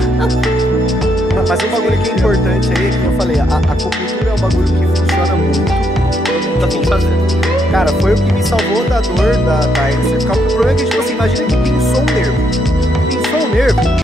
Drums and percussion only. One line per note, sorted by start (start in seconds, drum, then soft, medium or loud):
0.01 shaker soft
0.30 shaker medium
0.43 finger snap medium
0.43 shaker soft
0.59 shaker soft
0.88 shaker medium
1.01 kick loud
1.01 mid tom medium
1.01 shaker soft
1.17 shaker soft
1.31 mid tom medium
1.46 shaker medium
1.60 finger snap loud
1.60 shaker medium
1.75 shaker soft
2.04 shaker medium
2.18 kick loud
2.18 shaker medium
2.33 shaker soft
2.62 shaker medium
2.76 finger snap medium
2.76 shaker soft
2.91 shaker soft
3.05 kick medium
3.20 shaker medium
3.34 kick loud
3.34 shaker soft
3.50 shaker soft
3.63 kick medium
3.63 mid tom medium
3.79 shaker medium
3.92 finger snap medium
3.92 shaker medium
4.08 shaker soft
4.22 kick loud
4.37 shaker medium
4.50 kick loud
4.50 shaker medium
4.66 shaker soft
4.95 shaker medium
5.09 finger snap medium
5.09 shaker soft
5.25 shaker soft
5.54 shaker medium
5.67 kick loud
5.67 mid tom medium
5.67 shaker soft
5.83 shaker soft
5.96 mid tom medium
6.12 shaker medium
6.26 finger snap loud
6.26 shaker medium
6.42 shaker soft
6.70 shaker medium
6.84 kick loud
6.84 shaker medium
7.00 shaker soft
7.29 shaker medium
7.43 finger snap medium
7.43 shaker medium
7.58 shaker soft
7.71 kick medium
7.87 shaker medium
8.00 kick loud
8.00 shaker medium
8.16 shaker soft
8.30 mid tom medium
8.45 shaker medium
8.59 finger snap loud
8.59 shaker medium
8.75 shaker soft
8.88 kick loud
9.03 shaker medium
9.17 kick loud
9.17 shaker medium
9.33 shaker soft
9.61 shaker medium
9.75 finger snap medium
9.75 shaker medium
9.91 shaker soft
10.20 shaker medium
10.33 kick loud
10.33 mid tom medium
10.33 shaker soft
10.49 shaker soft
10.63 mid tom medium
10.78 shaker medium
10.91 finger snap loud
10.91 shaker medium
11.07 shaker soft
11.35 shaker medium
11.49 kick loud
11.49 shaker medium
11.65 shaker soft
11.94 shaker medium
12.08 finger snap medium
12.08 shaker medium
12.23 shaker soft
12.37 kick medium
12.52 shaker medium
12.66 kick loud
12.66 shaker medium
12.82 shaker soft
12.95 mid tom medium
13.11 shaker medium
13.24 finger snap loud
13.24 shaker medium
13.40 shaker soft
13.53 kick loud
13.69 shaker medium
13.82 kick loud
13.82 shaker medium
13.98 open hi-hat soft
13.98 shaker soft